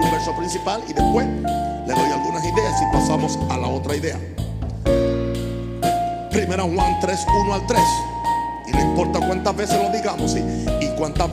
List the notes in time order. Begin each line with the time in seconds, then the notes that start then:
Already playing: A1 E3 A3 C4 E5 G5
0.00 A5, snare, ride, tambourine
0.51 snare, ride, tambourine
0.96 D2 F3 A3 D4 G5, kick, ride, tambourine
1.44 F5, ride, tambourine
1.93 A5, ride, tambourine
1.97 snare
2.20 ride
2.44 A1, ride, tambourine
2.54 B5
2.64 A5
2.72 G5
2.83 A5
2.91 F2 D#3 A3 C4 A5, kick, snare, tambourine
3.18 snare
3.41 F2, high tom, tambourine
3.65 high tom
3.89 mid tom, tambourine
4.14 mid tom
4.38 A1, floor tom, tambourine
4.62 floor tom
4.85 A#1 F3 A#3 C#4 C#5, kick, crash, tambourine
5.34 ride, tambourine
5.82 F5, snare, ride, tambourine
6.07 ride
6.31 F2, ride, tambourine
6.79 G#5, kick, ride, tambourine
7.27 A#1 A#5, kick, ride, tambourine
7.52 ride
7.76 A#5, snare, ride, tambourine
8.24 A#5, snare, ride, tambourine
8.73 D#2 F#3 A#3 D#4 G#5, kick, ride, tambourine
9.21 F#5, ride, tambourine
9.69 F5, snare, ride, tambourine
9.94 ride
10.18 A#1 F#3 A#3 D#4, ride, tambourine
10.67 D#5, kick, ride, tambourine
11.15 D#2, kick, ride, tambourine